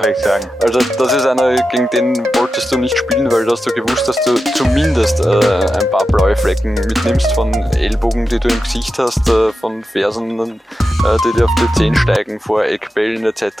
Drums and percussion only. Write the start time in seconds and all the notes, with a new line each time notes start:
0.03 closed hi-hat
0.23 open hi-hat
0.42 closed hi-hat
0.61 closed hi-hat
0.68 closed hi-hat
0.74 closed hi-hat
0.80 snare, clap, closed hi-hat
0.87 closed hi-hat
0.93 closed hi-hat
1.00 closed hi-hat
1.04 closed hi-hat
1.09 closed hi-hat
1.14 closed hi-hat
1.19 closed hi-hat
1.38 closed hi-hat
1.57 closed hi-hat
1.77 closed hi-hat
1.96 closed hi-hat
2.15 closed hi-hat
2.34 snare, clap, closed hi-hat
2.53 closed hi-hat
2.60 closed hi-hat
2.66 closed hi-hat
2.73 closed hi-hat
2.92 closed hi-hat
3.11 closed hi-hat
3.30 open hi-hat
3.50 closed hi-hat
3.69 closed hi-hat
3.88 snare, clap, closed hi-hat
4.07 closed hi-hat
4.12 closed hi-hat
4.17 closed hi-hat
4.22 closed hi-hat
4.27 snare, closed hi-hat
4.36 snare
4.46 snare, closed hi-hat
4.55 snare
4.65 kick, crash
4.84 closed hi-hat
5.03 closed hi-hat
5.23 closed hi-hat
5.42 snare, clap, closed hi-hat
5.61 closed hi-hat
5.68 closed hi-hat
5.74 closed hi-hat
5.80 closed hi-hat
6.00 closed hi-hat
6.09 kick
6.19 kick, closed hi-hat
6.38 open hi-hat
6.57 closed hi-hat
6.77 closed hi-hat
6.83 closed hi-hat
6.89 closed hi-hat
6.96 snare, clap, closed hi-hat
7.02 closed hi-hat
7.09 closed hi-hat
7.15 kick, closed hi-hat
7.20 closed hi-hat
7.25 closed hi-hat
7.30 closed hi-hat
7.34 closed hi-hat
7.54 closed hi-hat
7.73 kick, closed hi-hat
7.92 closed hi-hat
8.11 closed hi-hat
8.30 closed hi-hat
8.50 snare, clap, closed hi-hat
8.69 closed hi-hat
8.75 closed hi-hat
8.82 closed hi-hat
8.88 closed hi-hat
9.07 closed hi-hat
9.17 kick
9.26 kick, snare
10.80 kick, closed hi-hat, crash
11.00 kick, closed hi-hat
11.19 closed hi-hat
11.38 kick, closed hi-hat
11.57 snare, clap, closed hi-hat
11.76 kick, closed hi-hat
11.96 kick, closed hi-hat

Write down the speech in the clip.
vielleicht sagen. Also das ist einer, gegen den wolltest du nicht spielen, weil du hast du gewusst, dass du zumindest äh, ein paar blaue Flecken mitnimmst von Ellbogen, die du im Gesicht hast, äh, von Fersen, äh, die dir auf die Zehen steigen, vor Eckbällen etc.